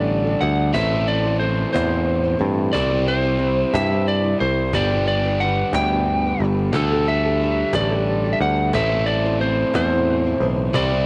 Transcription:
Already playing: picked electric bass A1, overdriven electric guitar D3 G3 D4 A4, steel-string acoustic guitar D4 G4 A4, lead electric guitar D5
0.08 cajon slap
0.24 steel-string acoustic guitar D4 G4 A4
0.41 picked electric bass D2, steel-string acoustic guitar G3 D4 G4 A4, lead electric guitar F#5, cajon slap
0.73 picked electric bass A1, steel-string acoustic guitar A2 E3 A3 C4 E4 C5, lead electric guitar E5, cajon bass
0.77 overdriven electric guitar A4
0.91 steel-string acoustic guitar A3 C4 E4 C5
1.08 lead electric guitar D5, cajon slap
1.23 steel-string acoustic guitar A3 C4 E4 C5
1.40 steel-string acoustic guitar A3 C4 E4 C5, lead electric guitar C5, cajon slap
1.73 picked electric bass E2, steel-string acoustic guitar A2 E3 A3 C4 E4 C5, lead electric guitar C5, cajon bass, cajon slap
1.90 steel-string acoustic guitar A3 C4 E4 C5
2.08 cajon slap
2.23 steel-string acoustic guitar A3 C4 E4 C5
2.39 picked electric bass G2, steel-string acoustic guitar A3 C4 E4 C5, cajon slap
2.73 picked electric bass C2, steel-string acoustic guitar C3 E3 G3 C4 E4 C5, lead electric guitar D5, cajon bass
2.77 overdriven electric guitar G4
2.90 steel-string acoustic guitar G3 C4 E4 C5
3.08 lead electric guitar C5, cajon slap
3.23 steel-string acoustic guitar G3 C4 E4 C5
3.38 steel-string acoustic guitar G3 C4 E4 C5, cajon slap
3.73 picked electric bass G2, steel-string acoustic guitar C3 E3 G3 C4 E4 C5, lead electric guitar E5, cajon bass, cajon slap
3.90 steel-string acoustic guitar G3 C4 E4 C5
4.07 lead electric guitar D5, cajon slap
4.24 steel-string acoustic guitar G3 C4 E4 C5
4.40 picked electric bass C2, steel-string acoustic guitar G3 C4 E4 C5, lead electric guitar C5, cajon slap
4.72 picked electric bass G1, overdriven electric guitar G2 D3 B3, steel-string acoustic guitar G3 D4 G4 B4, lead electric guitar D5, cajon bass
4.91 steel-string acoustic guitar D4 G4 B4
5.06 lead electric guitar D5, cajon slap
5.25 steel-string acoustic guitar D4 G4 B4
5.40 steel-string acoustic guitar G3 D4 G4, lead electric guitar F#5, cajon slap
5.45 steel-string acoustic guitar B4
5.73 picked electric bass D2, steel-string acoustic guitar G3, lead electric guitar G5, cajon bass, cajon slap
5.77 steel-string acoustic guitar D4 G4 B4
5.91 steel-string acoustic guitar D4 G4 B4
6.06 cajon slap
6.25 steel-string acoustic guitar D4 G4 B4
6.39 picked electric bass G1, steel-string acoustic guitar G3, cajon slap
6.43 steel-string acoustic guitar D4 G4 B4
6.73 picked electric bass D2, steel-string acoustic guitar D3 G3 D4 G4 A4, lead electric guitar A4, cajon bass
6.91 steel-string acoustic guitar D4 G4 A4
7.06 lead electric guitar E5, cajon slap
7.25 steel-string acoustic guitar D4 G4 A4
7.39 steel-string acoustic guitar G3 D4, cajon slap
7.44 steel-string acoustic guitar G4 A4
7.73 picked electric bass A1, steel-string acoustic guitar D3 G3 D4 G4 A4, lead electric guitar D5, cajon bass, cajon slap
7.91 steel-string acoustic guitar D4 G4 A4
8.07 cajon slap
8.25 steel-string acoustic guitar D4 G4 A4
8.33 lead electric guitar E5
8.39 picked electric bass D2, steel-string acoustic guitar G3 D4 G4 A4, lead electric guitar F#5, cajon slap
8.73 picked electric bass A1, steel-string acoustic guitar A2 E3 A3 C4 E4 C5, overdriven electric guitar A4, lead electric guitar E5, cajon bass
8.91 steel-string acoustic guitar A3 C4 E4 C5
9.06 lead electric guitar D5, cajon slap
9.25 steel-string acoustic guitar A3 C4 E4 C5
9.41 steel-string acoustic guitar A3 C4 E4 C5, lead electric guitar C5, cajon slap
9.74 picked electric bass E2, steel-string acoustic guitar A2 E3 A3 C4 E4 C5, lead electric guitar C5, cajon bass, cajon slap
9.93 steel-string acoustic guitar A3 C4 E4 C5
10.08 cajon slap
10.25 steel-string acoustic guitar A3 C4 E4 C5
10.40 picked electric bass B1, steel-string acoustic guitar A3 C4 E4 C5, cajon slap
10.73 picked electric bass C2, steel-string acoustic guitar C3 E3 G3 C4 E4 C5, lead electric guitar D5, cajon bass
10.77 overdriven electric guitar G4
10.92 steel-string acoustic guitar G3 C4 E4 C5

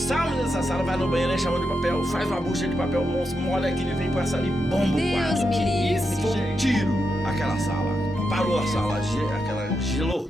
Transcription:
Already playing: double bass F1, felt piano F2 C4 G#4, string section G#3 C4 F4, cello F4, violin G#5
0.09 felt piano F4
0.28 cello D4, violin A#5
0.46 felt piano C4
0.63 cello C4, felt piano G#4
0.82 felt piano F4
0.98 felt piano C3, cello G#4, violin C6
1.18 felt piano C4
1.35 cello G4, felt piano G#4
1.54 felt piano F4
1.71 cello F4
1.90 felt piano C4
2.09 cello D#4, felt piano G#4
2.28 felt piano F4
2.45 double bass F1, felt piano F2, string section C4 F4 G#4, cello D4, violin G5
2.65 felt piano C4
2.84 felt piano G#4
3.02 felt piano F4
3.19 cello C4
3.38 felt piano C4
3.55 felt piano G#4
3.72 felt piano F4
3.90 felt piano C3, cello D4
4.07 felt piano C4
4.23 cello C4, felt piano G#4
4.41 felt piano F4
4.59 cello D4
4.77 felt piano C4
4.95 cello C4, felt piano G#4
5.13 felt piano F4
5.30 double bass G1, felt piano G2, string section D#3 A#3 A#4, cello D#4, violin F5
5.48 felt piano A#3
5.66 cello F4, felt piano A#4
5.85 felt piano D#4
6.01 cello D#4, violin G5
6.21 felt piano A#3
6.39 felt piano A#4
6.56 felt piano D#4
6.73 felt piano G2, cello D4, violin A#5
6.92 felt piano A#3
7.08 cello D#4, felt piano A#4
7.28 felt piano D#3
7.44 cello D4
7.63 felt piano A#3
7.81 felt piano A#4
7.99 felt piano D#4
8.16 double bass G#1, felt piano G#2, cello C4, violin C6
8.36 felt piano A#3
8.52 cello D#4, felt piano A#4
8.73 felt piano D#4
8.90 violin G#5
9.09 felt piano A#3, violin C6
9.29 felt piano A#4, violin A#5
9.49 felt piano D#4, violin G#5
9.68 double bass C2, felt piano C2, string section C4 D5 E5, cello E4, violin G5
9.90 felt piano C4

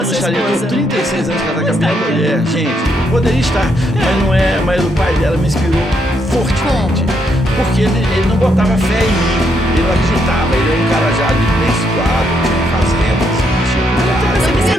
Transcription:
Already playing: overdriven electric guitar C3 G3
0.15 overdriven electric guitar C3 G3
0.33 overdriven electric guitar C3 G3 C4
0.52 overdriven electric guitar C3 G3
0.72 overdriven electric guitar C3 G3
0.90 overdriven electric guitar C3 G3 C4
1.09 overdriven electric guitar C3 G3
1.30 overdriven electric guitar A2 E3 A3
1.49 overdriven electric guitar A2 E3
1.69 overdriven electric guitar A2 E3
1.87 overdriven electric guitar A2 E3 A3
2.06 overdriven electric guitar A2 E3
2.26 overdriven electric guitar A2 E3
2.47 overdriven electric guitar A2 E3
2.65 overdriven electric guitar A2 E3 A3
2.84 picked electric bass E1, overdriven electric guitar E2 B2 E3, kick, open hi-hat
3.04 picked electric bass E1, overdriven electric guitar E2 B2, open hi-hat
3.23 picked electric bass E1, overdriven electric guitar E2 B2, snare, open hi-hat
3.42 picked electric bass B1, overdriven electric guitar E2 B2 E3, kick, open hi-hat
3.61 picked electric bass A1, overdriven electric guitar E2 B2, kick, open hi-hat
3.80 picked electric bass A1, overdriven electric guitar E2 B2, open hi-hat
3.99 picked electric bass B1, overdriven electric guitar E2 B2 E3, snare, open hi-hat
4.19 picked electric bass E1, overdriven electric guitar E2 B2, kick, open hi-hat
4.39 picked electric bass G1, overdriven electric guitar G2 D3 G3, kick, open hi-hat
4.58 picked electric bass G1, overdriven electric guitar G2 D3, open hi-hat
4.77 picked electric bass G1, overdriven electric guitar G2 D3, snare, open hi-hat
4.96 picked electric bass D2, overdriven electric guitar G2 D3 G3, kick, open hi-hat
5.15 picked electric bass B1, overdriven electric guitar G2 D3, kick, open hi-hat
5.34 picked electric bass B1, overdriven electric guitar G2 D3, open hi-hat
5.52 picked electric bass D2, overdriven electric guitar G2 D3, snare, open hi-hat
5.71 picked electric bass G1, overdriven electric guitar G2 D3 G3, kick, open hi-hat
5.90 picked electric bass C2, overdriven electric guitar C3 G3 C4, kick, open hi-hat
6.09 picked electric bass C2, overdriven electric guitar C3 G3, open hi-hat
6.28 picked electric bass C2, overdriven electric guitar C3 G3, open hi-hat
6.32 snare
6.48 picked electric bass G2, overdriven electric guitar C3 G3 C4, kick, open hi-hat
6.69 picked electric bass E2, overdriven electric guitar C3 G3, kick, open hi-hat
6.89 picked electric bass E2, overdriven electric guitar C3 G3, open hi-hat
7.07 picked electric bass G1, overdriven electric guitar C3 G3 C4, snare, open hi-hat
7.27 picked electric bass C2, overdriven electric guitar C3 G3, kick, open hi-hat
7.46 picked electric bass B1, overdriven electric guitar B2 F#3 B3, kick, open hi-hat
7.64 picked electric bass B1, overdriven electric guitar B2 F#3, open hi-hat
7.84 picked electric bass B1, overdriven electric guitar B2 F#3, snare, open hi-hat
8.04 picked electric bass F#2, overdriven electric guitar B2 F#3 B3, kick, open hi-hat
8.23 picked electric bass E2, overdriven electric guitar B2 F#3, kick, open hi-hat
8.42 picked electric bass E2, overdriven electric guitar B2 F#3, open hi-hat
8.60 picked electric bass F#1, overdriven electric guitar B2 F#3, snare
8.80 picked electric bass B1, overdriven electric guitar B2 F#3 B3, snare
8.99 picked electric bass E1, overdriven electric guitar E2 B2 E3 G#3 B3 E4, kick, crash
9.19 picked electric bass E1, overdriven electric guitar E2 B2 E3
9.38 picked electric bass E1, overdriven electric guitar E2 B2 E3, snare, open hi-hat
9.57 picked electric bass E1, overdriven electric guitar E2 B2 E3
9.76 picked electric bass E1, overdriven electric guitar E2 B2 E3, kick, open hi-hat
9.96 picked electric bass B1, overdriven electric guitar E2 B2 E3, kick
10.15 picked electric bass E1, overdriven electric guitar E2 B2 E3, snare, open hi-hat
10.34 overdriven electric guitar E2 B2 E3
10.52 picked electric bass A1, overdriven electric guitar A2 E3 A3 C#4 E4, kick, open hi-hat
10.71 picked electric bass A1, overdriven electric guitar A2 E3 A3
10.89 picked electric bass A1, overdriven electric guitar A2 E3 A3, snare, open hi-hat
11.08 picked electric bass A1, overdriven electric guitar A2 E3 A3
11.28 picked electric bass A1, overdriven electric guitar A2 E3 A3, kick, open hi-hat
11.47 picked electric bass E2, overdriven electric guitar A2 E3 A3, kick
11.66 picked electric bass A1, overdriven electric guitar A2 E3 A3, snare, open hi-hat
11.86 overdriven electric guitar A2 E3 A3
12.05 picked electric bass E1, overdriven electric guitar E2 B2 E3 G#3 B3 E4, kick, open hi-hat
12.23 picked electric bass E1, overdriven electric guitar E2 B2 E3
12.42 picked electric bass E1, overdriven electric guitar E2 B2 E3, snare, open hi-hat
12.62 picked electric bass E1, overdriven electric guitar E2 B2 E3
12.81 picked electric bass E1, overdriven electric guitar E2 B2 E3, kick, open hi-hat
13.00 picked electric bass B1, overdriven electric guitar E2 B2 E3, kick
13.20 picked electric bass A1, overdriven electric guitar E2 B2 E3, snare, open hi-hat
13.38 picked electric bass B1, overdriven electric guitar B2 D#3 F#3 B3, kick, crash
13.43 overdriven electric guitar D#4
13.57 picked electric bass B1, overdriven electric guitar B2 F#3 B3
13.76 picked electric bass B1, overdriven electric guitar B2 F#3 B3
13.96 picked electric bass B1, overdriven electric guitar B2 F#3 B3, snare, open hi-hat
14.15 picked electric bass B1, overdriven electric guitar B2 F#3 B3
14.35 picked electric bass B1, overdriven electric guitar B2 F#3 B3, kick, open hi-hat
14.52 picked electric bass F#2, overdriven electric guitar B2 F#3 B3, kick

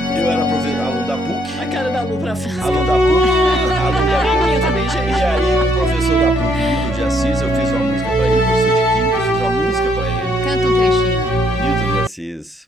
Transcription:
Already playing: double bass section F#1, cello section F#2, viola section A#3 C#4, violin section C#4 C#5 F#5
0.31 violin section C#4
0.88 violin section A#3
1.45 violin section D4
2.03 violin section C#4
2.57 double bass section B1, viola section F#4, cello section F#4, violin section F#5
3.14 violin section D5
3.68 double bass section B1
3.94 viola section G4, cello section G4, violin section G5
4.22 cello section A4, viola section A4, violin section D5 A5
4.76 double bass section B1, viola section G4, cello section G4, violin section G5
5.30 viola section F#4, cello section F#4, violin section D5 F#5
5.84 double bass section B1, cello section E4, viola section E4, violin section E5
6.38 viola section D4, cello section D4, violin section D5 E5
6.92 double bass section B1, cello section C#4, viola section C#4, violin section C#5
7.49 violin section E5
8.06 double bass section B1, cello section A4, viola section A4, violin section A5
8.63 violin section E5
9.14 double bass section A#1, cello section G4, viola section G4, violin section G5
9.70 violin section C#5
10.21 double bass section A#1, viola section F#4, cello section F#4, violin section F#5
10.75 violin section C#5
11.26 double bass section A#1, viola section G4, cello section G4, violin section G5
11.78 violin section C#5

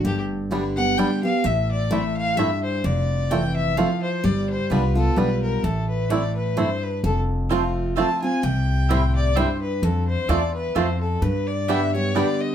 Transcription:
0.04 upright bass G1, steel-string acoustic guitar G2, fiddle G4
0.51 steel-string acoustic guitar D3 G3 B3 G4, five-string banjo G3 B3 D4
0.76 steel-string acoustic guitar B3 G4, fiddle F#5
0.97 steel-string acoustic guitar D3 G3 B3 G4, five-string banjo G3 B3 D4, fiddle G5
1.23 steel-string acoustic guitar B3 G4, fiddle F5
1.44 upright bass A1, steel-string acoustic guitar A2, fiddle E5
1.71 fiddle D5
1.91 steel-string acoustic guitar A2, five-string banjo A3 C4 E4, fiddle E5
2.17 fiddle F5
2.37 steel-string acoustic guitar G2, five-string banjo A3 C4 E4, fiddle E5
2.63 fiddle C5
2.84 upright bass F1, steel-string acoustic guitar F2, fiddle D5
3.31 steel-string acoustic guitar E3, five-string banjo A3 C4 F4, fiddle G5
3.56 fiddle E5
3.77 steel-string acoustic guitar F3, five-string banjo A3 C4 F4, fiddle F5
4.02 fiddle C5
4.24 upright bass G1, steel-string acoustic guitar G3, fiddle D5
4.50 fiddle C5
4.70 upright bass C2, steel-string acoustic guitar G3 B3 F4, five-string banjo G3 B3 D4, fiddle B4
4.95 steel-string acoustic guitar B3 F4, fiddle A4
5.16 upright bass B1, steel-string acoustic guitar G3 B3 F4, five-string banjo G3 B3 D4, fiddle B4
5.42 fiddle A#4
5.63 upright bass A1, steel-string acoustic guitar A2, fiddle A4
5.89 fiddle B4
6.10 steel-string acoustic guitar A2, five-string banjo A3 C4 E4, fiddle D5
6.36 fiddle B4
6.57 steel-string acoustic guitar G2, five-string banjo A3 C4 E4, fiddle C5
6.83 fiddle B4
7.03 upright bass F1, steel-string acoustic guitar F2, fiddle A4
7.49 steel-string acoustic guitar F3 A3 C4 F4, five-string banjo A3 C4 F4, mandolin C4 F4 C5 A5
7.96 steel-string acoustic guitar F3 A3 C4 F4, five-string banjo A3 C4 F4, mandolin C4 F4 C5 A5, fiddle A5
8.22 steel-string acoustic guitar C4 F4, fiddle G#5
8.43 upright bass C2, steel-string acoustic guitar C3, fiddle G5
8.89 steel-string acoustic guitar A2, five-string banjo G3 C4 E4, mandolin C4 E4 C5 G5
9.15 fiddle D5
9.35 steel-string acoustic guitar G2, five-string banjo G3 C4 E4, mandolin C4 E4 C5 G5, fiddle C5
9.62 fiddle B4
9.82 upright bass F2, steel-string acoustic guitar F2, fiddle A4
10.08 fiddle C5
10.28 upright bass E2, steel-string acoustic guitar E2, five-string banjo A3 C4 F4, mandolin C4 F4 C5 A5, fiddle D5
10.54 fiddle B4
10.75 upright bass F2, steel-string acoustic guitar F2, five-string banjo A3 C4 F4, mandolin C4 F4 C5 A5, fiddle C5
11.01 fiddle A4
11.22 upright bass G2, steel-string acoustic guitar G2, fiddle B4
11.47 fiddle D5
11.68 steel-string acoustic guitar D3 G3 B3 G4, five-string banjo G3 B3 D4, mandolin B3 G4 D5 G5, fiddle E5
11.94 steel-string acoustic guitar B3 G4, fiddle C#5
12.14 steel-string acoustic guitar D3 G3 B3 G4, five-string banjo G3 B3 D4, mandolin B3 G4 D5 G5, fiddle D5
12.41 fiddle D#5

